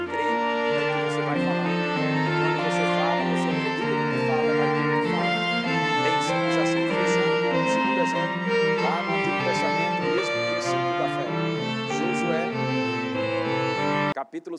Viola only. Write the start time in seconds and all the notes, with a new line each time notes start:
0.10 D4
1.35 C4
1.50 D4
1.65 D#4
1.80 D4
1.96 C4
2.26 F4
2.57 D4
3.19 C4
3.81 A#3
5.04 A3
5.19 G3
5.34 A3
5.49 A#3
5.65 C4
5.96 D4
6.27 E4
6.89 D4
7.51 C4
8.14 G3
10.02 F3
11.27 G3
11.58 A3
11.90 A#3
12.52 A3
12.68 C4
13.14 E3
13.77 G3